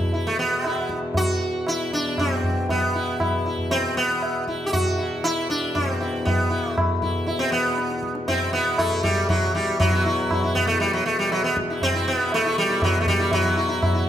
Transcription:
Already playing: E2 B2 E4
0.00 tabla ge
0.13 E4, tabla tin
0.27 A3
0.39 B3
0.64 E4, tabla na
0.89 tabla ke
1.14 F#4, tabla tin, tabla ge
1.67 E4, tabla na
1.93 D4
2.18 C4, tabla na, tabla ge
2.43 tabla ge
2.69 B3, tabla tin, tabla ge
2.95 E4
3.20 E4, tabla na, tabla ge
3.45 E4, tabla te
3.58 tabla ge
3.71 C4, tabla tin
3.97 B3
4.22 tabla na
4.48 E4, tabla ke
4.66 G4
4.73 F#4, tabla tin, tabla ge
4.98 E4
5.24 E4, tabla na
5.50 D4
5.75 C4, tabla tin, tabla ge
6.00 E4
6.25 B3, tabla tin, tabla ge
6.50 E4
6.71 A3
6.78 tabla na, tabla ge
7.02 E4, tabla ge
7.26 E4, tabla tin
7.39 C4
7.52 B3
7.78 tabla te
7.90 tabla te
8.03 tabla ke
8.15 tabla te
8.28 C4 E4, tabla tin, tabla ge
8.53 B3 E4
8.78 A3 E4, tabla na, tabla ge
9.03 G3 E4, tabla ge
9.29 F#3 E4, tabla tin, tabla ge
9.55 G3 E4
9.80 E2 B2 F#3, tabla tin, tabla ge
9.93 E4
10.06 E4
10.31 E4, tabla na, tabla ge
10.43 E4
10.55 B3, tabla ge
10.67 A3
10.80 G3, tabla tin
10.93 F#3
11.06 A3
11.19 G3
11.32 F#3, tabla na
11.44 B3
11.57 tabla ke
11.70 E4
11.82 C4, tabla tin, tabla ge
11.95 E4
12.08 B3
12.20 E4
12.32 A3, tabla na
12.45 E4
12.58 G3
12.69 E4
12.82 F#3, tabla na, tabla ge
13.01 A3
13.06 G3, tabla ge
13.19 E4
13.32 F#3, tabla tin, tabla ge
13.44 E4
13.56 E4
13.68 E4
13.82 E4, tabla na, tabla ge
13.94 E4

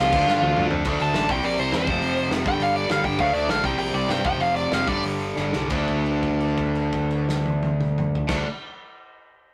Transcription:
Already playing: C#2 F2 C3 F3 F4 F5
0.00 F2 C3 F3
0.12 D2 D3 A3 D4, kick, crash
0.27 G2, snare
0.42 D2, high tom
0.56 D2 D3 A3 D4, mid tom
0.70 F2, floor tom
0.85 D2 D3 A3, kick, crash
0.89 D4
1.00 D2 A5, open hi-hat
1.14 A1, snare, open hi-hat
1.28 C2 C3 G3 C4 G5, kick, open hi-hat
1.43 A#1 D5, open hi-hat
1.58 C2 C5, open hi-hat
1.72 E2 C3 G3 C4 C5, snare, open hi-hat
1.87 F1 F2 C3 F3, kick, open hi-hat
2.02 F1, open hi-hat
2.16 open hi-hat
2.30 F1 F2 C3, snare, open hi-hat
2.34 F3
2.45 G1 G2 D3 G3 G5, kick, open hi-hat
2.59 G1 F5, open hi-hat
2.76 D5, open hi-hat
2.89 G1 G2 D3 G3 F5, snare, open hi-hat
3.04 G1 G2 D3 G3 G5, kick, open hi-hat
3.19 D2 D3 A3 D4 F5, kick, open hi-hat
3.33 D2 D5, open hi-hat
3.47 A#1 F5, snare, open hi-hat
3.63 C2 C3 G3 C4 G5, kick, open hi-hat
3.77 A#1 G5, open hi-hat
3.93 C2 D5, open hi-hat
4.08 G2 C3 G3 C4 G5, snare, open hi-hat
4.23 F1 F2 C3 F3 G5, kick, open hi-hat
4.39 F1 F5, open hi-hat
4.56 D5, open hi-hat
4.71 F1 F2 C3 F3 F5, snare, open hi-hat
4.87 G1 G2 D3 G3 D5, kick, open hi-hat
5.03 G1, open hi-hat
5.19 open hi-hat
5.36 G1 G2 D3 G3, snare
5.53 C2 G2 D3 G3, snare
5.69 D2 D3 A3, kick, crash
5.73 D4
5.88 kick, crash
6.06 crash
6.23 kick, crash
6.40 crash
6.57 kick, crash
6.75 crash
6.93 kick, crash
7.11 crash
7.29 snare
7.46 high tom
7.63 high tom
7.81 mid tom
7.98 mid tom
8.15 floor tom
8.27 D2 D3 A3, kick, snare, crash
8.32 D4

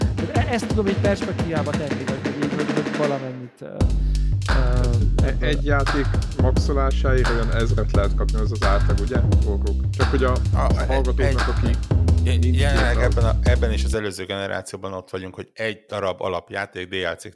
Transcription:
0.01 kick, closed hi-hat
0.10 mid tom
0.18 snare, closed hi-hat
0.36 kick, snare, closed hi-hat, mid tom
0.53 closed hi-hat
0.62 snare
0.70 kick, closed hi-hat, mid tom
0.88 snare
0.97 mid tom
1.05 kick, snare, closed hi-hat
1.22 snare, open hi-hat
1.31 mid tom
1.39 kick, snare, closed hi-hat
1.57 snare, closed hi-hat, mid tom
1.66 open hi-hat
1.74 kick, snare, closed hi-hat
1.83 open hi-hat
1.87 snare, closed hi-hat, mid tom
2.00 open hi-hat
2.08 kick, snare, closed hi-hat
2.18 mid tom
2.26 snare
2.43 kick, snare, closed hi-hat
2.52 snare, mid tom
2.60 snare, open hi-hat
2.69 snare
2.77 kick, snare, closed hi-hat, mid tom
2.87 snare
2.94 snare, closed hi-hat
3.04 snare, open hi-hat
3.81 G1, kick, closed hi-hat
3.90 open hi-hat
4.15 closed hi-hat
4.32 mid tom
4.42 closed hi-hat, open hi-hat
4.49 G1, clap
4.67 closed hi-hat
4.73 closed hi-hat
4.76 closed hi-hat, mid tom
4.79 closed hi-hat
4.84 closed hi-hat
4.93 mid tom, open hi-hat
5.01 F1, open hi-hat
5.19 kick, closed hi-hat
5.28 open hi-hat
5.53 closed hi-hat
5.70 mid tom
5.80 open hi-hat
5.88 clap, closed hi-hat
5.97 open hi-hat
6.05 closed hi-hat, mid tom
6.14 kick, closed hi-hat
6.22 closed hi-hat
6.31 open hi-hat
6.39 A#1, kick, mid tom
6.57 kick, closed hi-hat
6.66 open hi-hat
6.91 closed hi-hat
7.08 F1, mid tom
7.18 open hi-hat
7.26 clap, closed hi-hat
7.43 closed hi-hat
7.52 closed hi-hat, mid tom
7.60 closed hi-hat
7.69 mid tom, open hi-hat
7.77 open hi-hat
7.94 G1, kick, closed hi-hat
8.04 open hi-hat
8.29 closed hi-hat
8.38 closed hi-hat
8.46 mid tom
8.55 open hi-hat
8.63 G1, clap, closed hi-hat
8.73 open hi-hat
8.81 closed hi-hat, mid tom
8.90 kick, closed hi-hat
8.98 closed hi-hat
9.07 open hi-hat
9.15 kick, mid tom
9.24 G2
9.32 C2, kick, closed hi-hat
9.42 open hi-hat
9.67 closed hi-hat
9.84 mid tom
9.93 open hi-hat
10.01 C2, clap, closed hi-hat
10.19 closed hi-hat
10.28 closed hi-hat, mid tom
10.36 closed hi-hat
10.45 mid tom, open hi-hat
10.53 A#1, open hi-hat
10.70 kick, closed hi-hat
10.80 open hi-hat
11.05 closed hi-hat
11.22 mid tom
11.32 open hi-hat
11.40 clap, closed hi-hat
11.49 open hi-hat
11.57 closed hi-hat, mid tom
11.66 kick, closed hi-hat
11.74 closed hi-hat
11.83 open hi-hat
11.91 E2, kick, mid tom
12.08 kick, closed hi-hat
12.18 open hi-hat
12.43 closed hi-hat
12.60 A#1, mid tom
12.69 open hi-hat
12.77 clap, closed hi-hat
12.94 closed hi-hat
13.04 closed hi-hat, mid tom
13.12 closed hi-hat
13.21 mid tom, open hi-hat
13.29 open hi-hat
13.46 C2, kick, closed hi-hat
13.56 open hi-hat
13.81 closed hi-hat
13.90 closed hi-hat

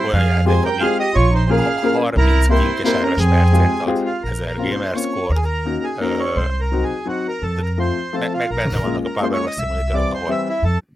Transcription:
Already playing: C5
0.00 E4
0.13 F2 G#4 F5
0.45 G#3 C4 F4 G4 G#4 C5 G#5
0.65 A#4 G5
0.80 G#3 C4 F4 G4 G#4 F5
0.99 G4 D#5
1.14 A#1 F4 C#5
1.33 D#4 C5
1.49 A#3 C#4 F4 G#4 A#4 F5
1.83 A#3 C#4 F4 G#4 A#4
2.16 C2 E4 A#4
2.49 A#3 C4 E4 G4 A#4 C5
2.84 A#3 C4 E4 G4 A#4 C5
3.03 C#4 A#4
3.17 F2 C4 G#4
3.52 G#3 C4 F4 G4 G#4
3.86 G#3 C4 F4 G4 G#4
4.06 F4
4.23 A#1 A#4
4.47 A#4
4.58 A#3 C4 C#4 F4
4.71 C5
4.94 A#3 C4 C#4 F4 C#5
5.29 D#2 A#4
5.36 G#4
5.45 A#4
5.65 A#3 C#4 D#4 F#4
5.84 G#4
6.00 A#3 C#4 D#4 F#4 A#4
6.20 C#5
6.36 C2 C5
6.60 A#4
6.72 F#3 C4 D#4 F#4
6.83 G#4
7.05 F#3 C4 D#4 F#4
7.28 A#4
7.42 F2 A4
7.62 A#4
7.78 F3 A3 C4 F4 C5
8.13 F3 A3 C4 F4 A4
8.34 F4
8.50 A#1 A#4
8.74 A#4
8.84 G#3 A#3 C#4 F4
9.04 A#4
9.21 G#3 A#3 C#4 F4 C5
9.33 C#5
9.47 D#5
9.57 C2 E5
9.93 E3 G3 C4 E4 D5
10.14 C5
10.27 E3 G3 C4 E4 E5
10.49 E4
10.62 F2 A4

